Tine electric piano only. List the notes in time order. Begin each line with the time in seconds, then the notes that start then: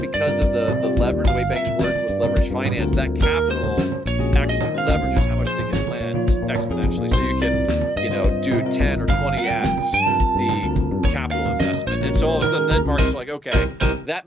0.27 G3 C4 F4 A#4
0.83 G3 C4 F4 G4
1.52 G3 C4 F4 A#4
2.23 G3 C4 F4 A#4
2.80 G3 C4 F4 A#4
3.48 G#3 C#4 F#4 A#4
4.19 G#3 C#4 F#4 G#4
4.74 G#3 C#4 F#4 C5
5.44 F3 A#3 D#4 G#4
6.14 F3 A#3 D#4 F4
6.70 F3 A#3 D#4 G#4
7.40 G3 C4 F4 A#4
8.11 G3 C4 F4 C5
8.65 G3 C4 F4 A#4
9.37 G3 C4 F4 A#4
10.07 G3 C4 F4 A#4
10.63 G3 C4 F4 A#4
11.33 G#3 C#4 F#4 A#4
12.02 G#3 C#4 F#4 A#4
12.57 G#3 C#4 F#4 G#4
12.98 C4 D#4 G4
13.55 C4 D#4 G4
13.82 C4 D#4 G4